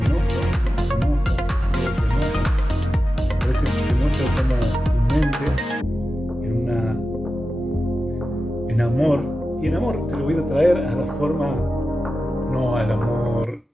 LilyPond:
<<
  \new Staff \with { instrumentName = "Synth arpeggio sound" } { \time 4/4 \key f \minor \tempo 4 = 125 r4. f'16 des''16 f'16 r16 f''16 f'16 des''16 r16 f'16 f''16 | ees'16 bes'16 ees'16 ees''16 r8 ees'16 r16 bes'16 r16 ees'16 r8 ees''16 r8 | r4. ees'16 bes'16 ees'16 r16 bes'16 aes''16 aes''16 r16 bes''16 aes''16 | r1 |
r1 | r1 | r1 | }
  \new Staff \with { instrumentName = "Supersaw synth" } { \time 4/4 \key f \minor <f bes des' bes'>8. <f bes des' bes'>16 r2 r8 <f bes des' bes'>8 | <aes bes ees' bes'>8. <aes bes ees' bes'>16 r2 r8 <aes bes ees' bes'>8 | <aes ees'>8. <aes bes ees' bes'>16 r2 r8 <aes bes ees' c''>8 | <aes c' f' c''>1~ |
<aes c' f' c''>1 | <g des' ees' bes'>1~ | <g des' ees' bes'>1 | }
  \new Staff \with { instrumentName = "Analog synth pad" } { \clef bass \time 4/4 \key f \minor << { <des f f'>1 | <aes, ees ees'>1~ | <aes, ees ees'>1 | <c f f'>1~ |
<c f f'>1 | <des g ees'>1~ | <des g ees'>1 | } \\ { bes1~ | bes1~ | bes1 | aes1~ |
aes1 | bes1 | c''1 | } >> }
  \new Staff \with { instrumentName = "Analog synth bass" } { \clef bass \time 4/4 \key f \minor f,,8. f,,16 r8 f,,8. r16 f,,8. f,,8. | f,,8. f,,16 r8 f,,8. r16 f,,8. f,,8. | f,,8. f,,16 r8 f,,8. r16 ees,,16 r8 c,16 r8 | f,,1 |
f,,1 | f,,1 | f,,1 | }
  \new DrumStaff \with { instrumentName = "Drums" } \drummode { \time 4/4 <hh bd>8 hho16 hh16 <hc hh bd>16 <hh ss>16 hho16 hh16 <hh bd>8 <hho bd>16 <hh ss>16 <hc hh bd>16 hh16 <hho ss>16 hh16 | <hh bd>8 hho16 hh16 <hc hh bd>16 <hh ss>16 hho16 hh16 <hh bd>8 <hho bd>16 <hh ss>16 <hc hh bd>16 hh16 <hho ss>16 hh16 | <hh bd>16 hh16 hho16 hh16 <hc hh bd>16 <hh ss>16 hho16 hh16 <hh bd>8 <hho bd>16 <hh ss>16 <hc hh>16 hh16 <hho ss>16 hh16 | <cymc hh>8 hh16 hh16 <hc hh>16 hh16 hh16 hh16 hh8 hh16 <hh ss>16 <hc hh>16 hh16 <hh ss>16 hh16 |
hh8 hh16 hh16 <hc hh>16 hh16 hh16 hh16 hh8 hh16 <hh ss>16 <hc hh>16 hh16 <hh ss>16 hh16 | hh8 hh16 hh16 <hc hh>16 hh16 hh16 hh16 hh8 hh16 <hh ss>16 <hc hh>16 hh16 <hh ss>16 hh16 | hh8 hh16 hh16 <hc hh>16 hh16 hh16 hh16 hh8 hh16 <hh ss>16 <hc hh>16 hh16 <hh ss>16 hh16 | }
>>